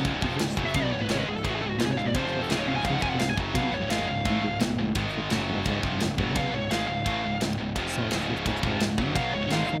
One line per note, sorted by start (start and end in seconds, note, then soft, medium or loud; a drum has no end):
0.04 0.22 C#1 medium
0.04 0.22 C#2 medium
0.04 0.22 G#2 loud
0.04 0.22 C#3 loud
0.04 kick medium
0.04 ride bell medium
0.22 0.38 F1 medium
0.22 0.40 F2 loud
0.22 0.40 C3 loud
0.22 0.40 F3 medium
0.22 kick loud
0.39 0.56 C#1 medium
0.39 0.54 C#2 medium
0.39 0.55 G#2 medium
0.39 snare loud
0.39 ride bell medium
0.56 0.74 F#1 medium
0.56 0.74 F#2 medium
0.56 0.74 C#3 medium
0.56 0.74 F#3 medium
0.56 kick medium
0.66 0.75 E5 medium
0.74 0.91 B1 medium
0.74 0.91 B2 medium
0.74 0.92 F#3 medium
0.74 0.93 B3 loud
0.74 0.83 F5 loud
0.74 kick loud
0.74 ride bell medium
0.83 0.92 D5 medium
0.92 1.08 C#1 medium
0.92 1.06 C#2 medium
0.92 1.07 G#2 medium
0.92 1.01 C#5 medium
1.02 1.10 B4 medium
1.09 1.26 G#1 medium
1.09 1.27 G#2 medium
1.09 1.27 D#3 loud
1.09 1.27 G#3 medium
1.09 1.18 C#5 medium
1.09 snare loud
1.09 ride bell medium
1.18 1.27 B4 medium
1.26 1.43 C#1 medium
1.26 1.42 C#2 medium
1.26 1.42 G#2 medium
1.26 1.36 G#4 medium
1.36 1.44 A4 medium
1.45 1.60 A1 medium
1.45 1.62 A2 medium
1.45 1.62 E3 medium
1.45 1.62 A3 medium
1.45 1.50 G#4 medium
1.45 kick loud
1.45 ride bell medium
1.50 1.55 F#4 medium
1.56 1.61 G#4 medium
1.61 1.78 C#1 medium
1.61 1.77 C#2 medium
1.61 1.77 G#2 medium
1.61 1.69 A4 loud
1.69 1.79 F#4 medium
1.79 1.96 C#1 medium
1.79 1.94 C#2 medium
1.79 1.94 G#2 medium
1.79 1.85 F4 medium
1.79 snare loud
1.79 ride bell medium
1.84 1.91 G#4 medium
1.91 1.97 C#5 medium
1.96 2.13 C#1 medium
1.96 2.12 C#2 medium
1.96 2.12 G#2 medium
1.96 2.06 F5 loud
2.06 2.15 D5 medium
2.14 2.48 F1 medium
2.14 2.49 F2 medium
2.14 2.50 C3 medium
2.14 2.51 F3 loud
2.14 2.40 C5 medium
2.14 kick loud
2.14 ride bell medium
2.42 2.50 A4 medium
2.49 2.82 C#1 medium
2.49 2.83 C#2 loud
2.49 2.84 G#2 loud
2.49 2.85 C#3 loud
2.49 2.59 G#4 medium
2.49 snare loud
2.49 ride bell medium
2.59 2.67 C#5 medium
2.67 2.76 F5 loud
2.76 2.85 G#5 loud
2.85 3.02 C#1 medium
2.85 3.02 C#2 medium
2.85 3.03 G#2 medium
2.85 3.03 C#3 medium
2.85 2.94 F5 medium
2.85 kick medium
2.85 ride bell medium
2.94 3.02 F#5 medium
3.02 3.19 F1 medium
3.02 3.20 F2 medium
3.02 3.20 C3 loud
3.02 3.21 F3 medium
3.02 3.09 G#5 loud
3.02 kick loud
3.09 3.19 F#5 medium
3.19 3.36 C#1 medium
3.19 3.35 C#2 medium
3.19 3.35 G#2 medium
3.19 3.29 F5 medium
3.19 snare loud
3.19 ride bell medium
3.29 3.34 G#5 loud
3.37 3.54 F#1 medium
3.37 3.55 F#2 medium
3.37 3.55 C#3 loud
3.37 3.55 F#3 medium
3.37 kick loud
3.55 3.71 B1 medium
3.55 3.72 B2 medium
3.55 3.72 F#3 medium
3.55 3.74 B3 loud
3.55 3.72 F5 medium
3.55 kick loud
3.55 ride bell medium
3.72 3.89 C#1 medium
3.72 3.87 C#2 medium
3.72 3.87 G#2 medium
3.72 3.91 C#5 medium
3.89 4.07 G#1 loud
3.89 4.07 G#2 medium
3.89 4.07 D#3 medium
3.89 4.08 G#3 medium
3.89 4.07 F5 medium
3.89 snare medium
3.89 ride bell medium
4.08 4.24 C#1 medium
4.08 4.22 C#2 medium
4.08 4.22 G#2 medium
4.08 4.57 F5 loud
4.25 4.42 A1 medium
4.25 4.43 A2 medium
4.25 4.43 E3 medium
4.25 4.43 A3 medium
4.25 kick loud
4.25 ride bell medium
4.43 4.59 C#1 medium
4.43 4.57 C#2 medium
4.43 4.58 G#2 medium
4.60 4.77 C#1 medium
4.60 4.75 C#2 medium
4.60 4.75 G#2 medium
4.60 snare loud
4.60 ride bell medium
4.78 4.94 C#1 medium
4.78 4.92 C#2 medium
4.78 4.93 G#2 medium
4.95 5.28 G#1 medium
4.95 5.30 G#2 medium
4.95 5.31 D#3 medium
4.95 5.31 G#3 loud
4.95 kick loud
4.95 ride bell medium
5.30 5.63 F#1 medium
5.30 5.65 F#2 medium
5.30 5.65 C#3 medium
5.30 5.66 F#3 medium
5.30 snare loud
5.30 ride bell medium
5.65 5.82 C#1 medium
5.65 5.83 C#2 medium
5.65 5.83 G#2 medium
5.65 5.83 C#3 medium
5.65 kick loud
5.65 ride bell medium
5.83 6.00 F1 medium
5.83 6.00 F2 medium
5.83 6.00 C3 medium
5.83 6.01 F3 medium
5.83 kick loud
6.00 6.17 C#1 medium
6.00 6.15 C#2 medium
6.00 6.15 G#2 medium
6.00 snare loud
6.00 ride bell medium
6.18 6.34 F#1 medium
6.18 6.33 F#2 medium
6.18 6.35 C#3 medium
6.18 6.34 F#3 medium
6.18 kick loud
6.34 6.52 B1 medium
6.34 6.52 B2 medium
6.34 6.52 F#3 loud
6.34 6.52 B3 loud
6.34 6.53 F5 loud
6.34 kick loud
6.34 ride bell medium
6.53 6.70 C#1 medium
6.53 6.67 C#2 medium
6.53 6.67 G#2 medium
6.53 6.70 C#5 medium
6.71 6.87 G#1 medium
6.71 6.88 G#2 medium
6.71 6.88 D#3 medium
6.71 6.88 G#3 loud
6.71 6.86 F5 medium
6.71 snare loud
6.71 ride bell medium
6.88 7.05 C#1 medium
6.88 7.03 C#2 medium
6.88 7.03 G#2 medium
6.88 7.37 F5 medium
7.06 7.22 A1 loud
7.06 7.23 A2 medium
7.06 7.23 E3 loud
7.06 7.23 A3 loud
7.06 kick loud
7.06 ride bell medium
7.25 7.40 C#1 medium
7.25 7.38 C#2 medium
7.25 7.38 G#2 medium
7.41 7.58 C#1 medium
7.41 7.55 C#2 medium
7.41 7.56 G#2 medium
7.41 snare loud
7.41 ride bell medium
7.60 7.75 C#1 medium
7.60 7.73 C#2 medium
7.60 7.73 G#2 medium
7.76 8.08 F1 medium
7.76 8.10 F2 loud
7.76 8.11 C3 loud
7.76 8.11 F3 loud
7.76 kick loud
7.76 ride bell medium
8.11 8.44 C#1 loud
8.11 8.46 C#2 medium
8.11 8.46 G#2 medium
8.11 8.46 C#3 loud
8.11 snare loud
8.11 ride bell medium
8.46 8.62 C#1 loud
8.46 8.63 C#2 medium
8.46 8.63 G#2 loud
8.46 8.63 C#3 medium
8.46 kick loud
8.46 ride bell medium
8.63 8.79 F1 loud
8.63 8.79 F2 medium
8.63 8.80 C3 medium
8.63 8.81 F3 medium
8.63 kick loud
8.80 8.97 C#1 medium
8.80 8.94 C#2 medium
8.80 8.94 G#2 medium
8.80 snare loud
8.80 ride bell medium
8.98 9.14 F#1 loud
8.98 9.15 F#2 loud
8.98 9.15 C#3 medium
8.98 9.15 F#3 loud
8.98 kick loud
9.15 9.32 B1 loud
9.15 9.32 B2 medium
9.15 9.33 F#3 loud
9.15 9.33 B3 loud
9.15 9.33 F5 loud
9.15 kick loud
9.15 ride bell medium
9.33 9.49 C#1 medium
9.33 9.47 C#2 medium
9.33 9.48 G#2 medium
9.33 9.50 C#5 medium
9.50 9.66 G#1 medium
9.50 9.68 G#2 medium
9.50 9.68 D#3 loud
9.50 9.68 G#3 loud
9.50 9.66 F5 loud
9.50 snare medium
9.50 ride bell medium
9.67 9.79 C#1 medium
9.67 9.79 C#2 medium
9.67 9.79 G#2 medium
9.67 9.79 F5 loud